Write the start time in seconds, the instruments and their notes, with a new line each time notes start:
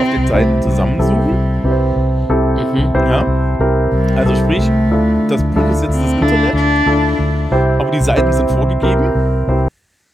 Already playing: grand piano C3 C4 E4 G4 C5, cello C4
0.17 fingered electric bass C2
0.33 fingered electric bass C2, cello A3, grand piano C4 E4 G4 C5
0.65 fingered electric bass C2, cello G3
0.98 fingered electric bass C2, cello G3, grand piano C4 E4 G4 A4
1.31 fingered electric bass C2
1.64 fingered electric bass C2, grand piano C4 E4 G4 B4
1.71 grand piano C5
1.96 fingered electric bass C2
2.29 fingered electric bass C2, grand piano C3 C4 E4 G4 A4
2.78 fingered electric bass C2
2.94 fingered electric bass C2, grand piano C4 E4 G4 C5
3.27 fingered electric bass C2
3.59 fingered electric bass C2, grand piano C4 E4 G4 A#4
3.92 fingered electric bass C2, cello G3
4.24 fingered electric bass C2, grand piano C4 E4 G4 A4
4.57 fingered electric bass C2, cello A3
4.90 fingered electric bass D2, grand piano D3 D4 E4 F4 A4
5.39 fingered electric bass D2
5.56 fingered electric bass D2, cello A3, grand piano D4 E4 F4 A4
5.88 fingered electric bass D2, cello C4
6.21 fingered electric bass D2, grand piano D4 E4 F4 A4, cello D4
6.53 fingered electric bass D2, cello D4
6.86 fingered electric bass D2, grand piano D4 E4 F4 A4
7.19 fingered electric bass D2
7.51 fingered electric bass C2, grand piano C3 C4 E4 G4 C5
8.00 fingered electric bass C2
8.17 fingered electric bass C2, grand piano C4 E4 G4 C5
8.50 fingered electric bass C2
8.82 fingered electric bass C2, grand piano C4 E4 G4 A#4
9.15 fingered electric bass C2
9.48 fingered electric bass C2, grand piano C4 E4 G4 C5